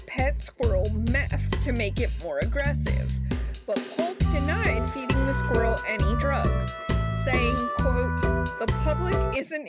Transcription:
0.18 kick loud
0.18 closed hi-hat medium
0.41 closed hi-hat soft
0.63 1.27 E1 loud
0.63 kick loud
0.63 closed hi-hat loud
0.85 closed hi-hat soft
1.07 kick medium
1.07 open hi-hat soft
1.30 1.94 G1 medium
1.30 closed hi-hat soft
1.52 kick loud
1.52 cross-stick loud
1.52 closed hi-hat medium
1.76 closed hi-hat soft
1.97 kick medium
1.97 open hi-hat medium
2.20 closed hi-hat soft
2.42 kick loud
2.42 closed hi-hat medium
2.64 2.86 D2 medium
2.64 closed hi-hat soft
2.86 3.29 C2 medium
2.86 kick medium
2.86 cross-stick medium
2.86 open hi-hat soft
3.09 closed hi-hat soft
3.31 kick medium
3.31 snare medium
3.31 closed hi-hat medium
3.55 closed hi-hat soft
3.76 snare medium
3.76 open hi-hat medium
3.99 snare medium
3.99 closed hi-hat soft
4.20 4.63 E2 loud
4.20 kick loud
4.20 closed hi-hat loud
4.20 crash loud
4.25 4.69 G4 medium
4.64 4.87 E2 medium
4.64 4.80 G4 medium
4.64 5.13 A4 loud
4.64 4.81 B4 medium
4.64 4.81 E5 loud
4.64 kick medium
4.64 closed hi-hat medium
4.87 closed hi-hat soft
5.10 5.74 B1 medium
5.10 6.03 B4 loud
5.10 kick loud
5.10 cross-stick loud
5.10 closed hi-hat medium
5.54 5.69 G4 medium
5.54 5.70 B4 medium
5.54 5.70 E5 loud
5.54 kick loud
5.54 closed hi-hat medium
5.77 muted clean electric guitar stroke soft
5.77 closed hi-hat medium
5.99 6.42 D2 medium
5.99 6.47 D5 loud
5.99 kick loud
5.99 closed hi-hat medium
6.22 muted clean electric guitar stroke soft
6.44 6.66 B1 medium
6.44 6.59 F#4 medium
6.44 6.60 A4 medium
6.44 6.60 D5 medium
6.44 7.37 E5 loud
6.44 kick medium
6.44 closed hi-hat medium
6.68 closed hi-hat medium
6.89 7.32 A1 medium
6.89 kick loud
6.89 cross-stick loud
6.89 closed hi-hat medium
7.33 7.55 D#2 medium
7.33 7.48 F#4 medium
7.33 7.49 A4 loud
7.33 7.49 D5 loud
7.33 7.81 D5 loud
7.33 kick loud
7.33 open hi-hat medium
7.58 closed hi-hat medium
7.79 8.21 E2 loud
7.79 8.64 B4 loud
7.79 kick loud
7.79 closed hi-hat loud
8.23 8.45 E2 loud
8.23 8.38 G4 medium
8.23 8.38 B4 medium
8.23 8.39 E5 medium
8.23 kick medium
8.23 closed hi-hat medium
8.46 closed hi-hat medium
8.68 9.31 B1 medium
8.68 9.36 A4 medium
8.68 kick loud
8.68 cross-stick loud
8.68 closed hi-hat medium
9.12 9.27 G4 loud
9.12 9.27 B4 medium
9.12 9.28 E5 medium
9.12 kick medium
9.12 closed hi-hat medium

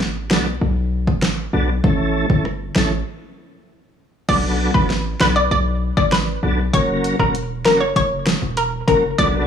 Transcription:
0.00 0.32 A1 medium
0.00 snare medium
0.30 0.58 B1 medium
0.30 0.47 F#3 medium
0.30 0.47 B3 medium
0.30 0.47 D4 medium
0.30 0.47 A4 medium
0.30 cross-stick medium
0.30 snare loud
0.61 1.09 B1 loud
1.07 1.48 A1 medium
1.07 kick loud
1.22 cross-stick medium
1.22 snare loud
1.53 1.80 B1 medium
1.53 1.70 F#3 medium
1.53 1.70 B3 medium
1.53 1.70 D4 medium
1.53 1.70 A4 medium
1.84 2.24 A1 loud
1.84 2.26 E3 loud
1.84 2.26 A3 medium
1.84 2.26 C#4 medium
1.84 2.26 A4 loud
1.84 kick loud
2.30 2.70 G1 medium
2.30 2.46 E3 medium
2.30 2.46 A3 medium
2.30 2.46 C#4 medium
2.30 2.47 A4 medium
2.30 kick medium
2.45 cross-stick medium
2.75 3.02 A1 loud
2.75 2.92 E3 medium
2.75 2.92 A3 medium
2.75 2.92 C#4 medium
2.75 2.92 A4 medium
2.75 cross-stick medium
2.75 snare loud
4.29 4.69 B1 medium
4.29 4.71 F#3 medium
4.29 4.71 B3 medium
4.29 4.71 D4 medium
4.29 4.71 A4 loud
4.29 4.42 D5 medium
4.29 kick loud
4.29 crash loud
4.74 5.15 A1 medium
4.74 4.91 F#3 medium
4.74 4.91 B3 medium
4.74 4.91 D4 medium
4.74 4.91 A4 medium
4.74 4.88 B4 medium
4.74 kick medium
4.90 snare medium
5.20 5.47 B1 medium
5.20 5.37 F#3 medium
5.20 5.37 B3 medium
5.20 5.37 D4 medium
5.20 5.37 A4 medium
5.20 5.34 B4 medium
5.20 cross-stick medium
5.20 snare loud
5.36 5.49 D5 medium
5.51 5.91 B1 loud
5.51 5.64 D5 medium
5.97 6.37 A1 medium
5.97 6.10 D5 medium
5.97 kick loud
6.12 6.56 B4 medium
6.12 cross-stick loud
6.12 snare loud
6.43 6.70 B1 medium
6.43 6.59 F#3 medium
6.43 6.59 B3 medium
6.43 6.60 D4 medium
6.43 6.60 A4 medium
6.73 7.14 F#1 loud
6.73 7.16 F#3 medium
6.73 7.16 A#3 medium
6.73 7.16 C#4 medium
6.73 7.16 A#4 loud
6.73 6.87 C#5 loud
6.73 kick loud
6.73 closed hi-hat medium
7.04 closed hi-hat medium
7.19 7.67 E1 medium
7.19 7.36 F#3 medium
7.19 7.36 A#3 medium
7.19 7.36 C#4 medium
7.19 7.33 A#4 medium
7.19 7.36 A#4 medium
7.19 kick medium
7.35 closed hi-hat medium
7.65 7.92 F#1 loud
7.65 7.82 F#3 medium
7.65 7.82 A#3 medium
7.65 7.82 C#4 medium
7.65 7.79 A#4 medium
7.65 7.82 A#4 medium
7.65 cross-stick medium
7.65 snare loud
7.65 closed hi-hat medium
7.80 7.94 C#5 medium
7.96 8.36 F#1 loud
7.96 8.39 C#5 loud
7.96 kick medium
7.96 closed hi-hat medium
8.26 cross-stick medium
8.26 snare loud
8.26 closed hi-hat soft
8.42 8.82 E1 medium
8.57 8.71 A#4 medium
8.57 closed hi-hat medium
8.88 9.15 F#1 loud
8.88 9.04 F#3 medium
8.88 9.04 A#3 medium
8.88 9.05 C#4 medium
8.88 9.01 A#4 medium
8.88 9.05 A#4 medium
8.88 kick medium
8.88 closed hi-hat medium
9.18 9.46 B1 loud
9.18 9.46 F#3 loud
9.18 9.46 B3 medium
9.18 9.46 D4 medium
9.18 9.46 A4 loud
9.18 9.32 D5 loud
9.18 kick loud
9.18 closed hi-hat medium

